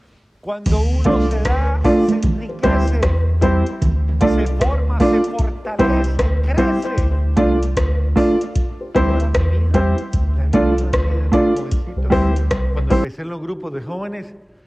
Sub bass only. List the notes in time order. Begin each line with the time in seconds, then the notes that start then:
0.66 D2
1.06 C2
1.45 D2
2.64 D2
3.03 E2
3.82 D2
4.22 C2
4.61 D2
5.80 C2
6.19 D2
6.98 D2
7.37 C2
7.77 D2
8.96 D2
9.35 E2
10.14 D2
10.54 C2
10.93 D2
11.96 C2
12.12 D2
12.51 C2
12.91 A1